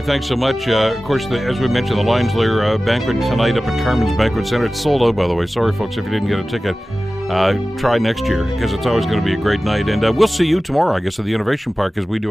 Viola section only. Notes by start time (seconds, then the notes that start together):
Already playing: D5
0.46 E5
1.10 D5
1.74 B4
1.94 C5
2.16 B4
2.36 G4
2.58 A4
2.79 B4
3.00 C5
3.63 A4
4.28 B4
5.61 B3
6.89 G3
7.52 B3
7.73 C4
7.93 D4
8.14 C4
8.77 E4
9.42 D4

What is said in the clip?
Thanks so much. Uh, of course, the, as we mentioned, the Lions Lair uh, banquet tonight up at Carmen's Banquet Center. It's sold out, by the way. Sorry, folks, if you didn't get a ticket. Uh, try next year because it's always going to be a great night. And uh, we'll see you tomorrow, I guess, at the Innovation Park as we do